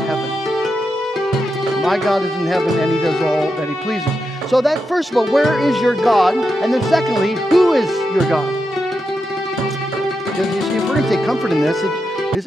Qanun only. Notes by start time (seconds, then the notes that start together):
Already playing: E4 G4
0.46 A4
0.65 B4
1.16 G4
1.34 G4
1.40 G4
1.48 G4
1.55 G4
1.63 G4
1.71 G4
1.84 F#4
2.02 G4
2.55 A4
2.60 G4
2.69 A4
3.06 G4
3.11 F#4
3.20 G4
3.42 F#4
5.12 G4
5.27 A4
5.45 B4
5.98 A4
6.05 G4
6.12 A4
6.43 F#4
6.49 G4
6.85 A4
7.36 G4
7.54 A4
7.89 G4
8.22 G4
8.76 F#4
8.92 G4
8.99 G4
9.08 G4
9.17 G4
9.23 G4
9.30 G4
9.37 G4
9.45 G4
9.53 G4
9.60 G4
9.69 G4
9.74 G4
9.81 G4
9.88 G4
9.97 G4
10.04 G4
10.11 G4
10.20 G4
10.25 G4
10.32 G4
10.40 G4
10.62 E4
10.81 F#4
10.98 G4
11.04 A4
11.13 G4
11.51 A4
11.67 B4
12.18 G4